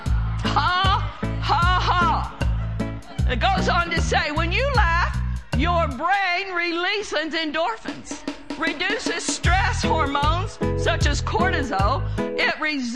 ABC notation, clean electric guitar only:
X:1
M:4/4
L:1/16
Q:"Swing 16ths" 1/4=77
K:E
V:1 name="Clean electric guitar"
z2 [A,CE] z3 [A,CE] z3 [A,CE] z3 [A,CE] z | z2 [F,B,D] z12 z | z16 | z2 [G,B,E] z3 [G,B,E] z3 [G,B,E] z3 [G,B,E] [G,B,E] |]